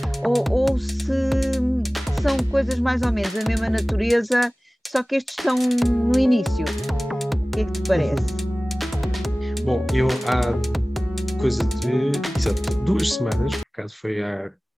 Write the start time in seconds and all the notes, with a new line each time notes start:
0.03 C#3, kick
0.14 closed hi-hat
0.25 C#3
0.35 closed hi-hat
0.46 C#2, kick
0.67 C#2, kick, closed hi-hat
0.89 closed hi-hat
1.00 closed hi-hat
1.10 E2
1.21 C#2
1.32 C#2, kick
1.43 closed hi-hat
1.53 closed hi-hat
1.85 closed hi-hat
1.96 snare, clap
2.07 C#3, kick, closed hi-hat
2.18 C#2, kick
2.28 snare
2.39 C#2, kick, closed hi-hat
2.71 D#2, closed hi-hat
3.03 C#2, kick, closed hi-hat
3.25 snare, clap, closed hi-hat
3.30 closed hi-hat
3.35 closed hi-hat
3.41 closed hi-hat
3.46 C#2, kick
3.57 closed hi-hat
3.67 C#2
3.78 closed hi-hat
3.89 C#2, kick
4.10 closed hi-hat
4.32 closed hi-hat
4.42 closed hi-hat
4.85 closed hi-hat
4.96 closed hi-hat
5.28 closed hi-hat
5.39 snare, clap
5.50 closed hi-hat
5.57 closed hi-hat, open hi-hat
5.64 closed hi-hat
5.71 closed hi-hat
5.78 C#2 G#4, kick, closed hi-hat
5.82 G#3, closed hi-hat
6.14 closed hi-hat
6.25 C#4 C#5
6.46 C#2 A3 A4, kick, closed hi-hat
6.67 G#3 G#4, snare, clap, closed hi-hat
6.73 closed hi-hat
6.78 C#3, closed hi-hat
6.84 closed hi-hat
6.89 C#3 A3 A4, kick
7.00 closed hi-hat
7.10 C#3 G#3 G#4
7.21 closed hi-hat
7.32 C#2, kick
7.53 C#2 F#3 F#4, kick, closed hi-hat
7.75 closed hi-hat
7.85 closed hi-hat
7.96 E2 G#3 G#4
8.07 C#2
8.17 C#2 F#3 F#4, kick
8.28 closed hi-hat
8.39 closed hi-hat
8.71 closed hi-hat
8.82 E3 E4, snare, clap
8.92 C#3, kick, closed hi-hat
9.03 C#2 F#3 F#4, kick
9.14 snare
9.25 C#2 G#3 G#4, kick, closed hi-hat
9.57 D#2, closed hi-hat
9.68 C#4 C#5
9.89 C#2 A3 A4, kick, closed hi-hat
10.10 G#3 G#4, snare, clap, closed hi-hat
10.16 closed hi-hat
10.21 closed hi-hat
10.27 closed hi-hat
10.32 C#2 A3 A4, kick
10.43 closed hi-hat
10.53 C#2 G#3 G#4
10.64 closed hi-hat
10.75 C#2, kick
10.96 C#2 F#3 F#4, kick, closed hi-hat
11.18 closed hi-hat
11.28 closed hi-hat
11.39 G#3 G#4
11.60 C#2 A3 A4, kick
11.71 closed hi-hat
11.82 C#3, closed hi-hat
11.93 G#3 G#4
12.14 F#3 F#4, closed hi-hat
12.25 E3 E4, snare, clap
12.35 C#2, kick, closed hi-hat
12.42 C#2 G#4, kick, closed hi-hat, open hi-hat
12.47 G#3, closed hi-hat
12.57 closed hi-hat
12.64 C#2 G#4, kick, closed hi-hat
12.68 G#3, closed hi-hat
13.00 closed hi-hat
13.10 C#4 C#5
13.32 C#2 A3 A4, kick, closed hi-hat
13.53 G#3 G#4, snare, clap, closed hi-hat
13.59 closed hi-hat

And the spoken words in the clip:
ou, ou se são coisas mais ou menos da mesma natureza, só que estes estão no início. O que é que te parece? Uhum. Bom, eu há coisa de, exato, duas semanas, por acaso foi há,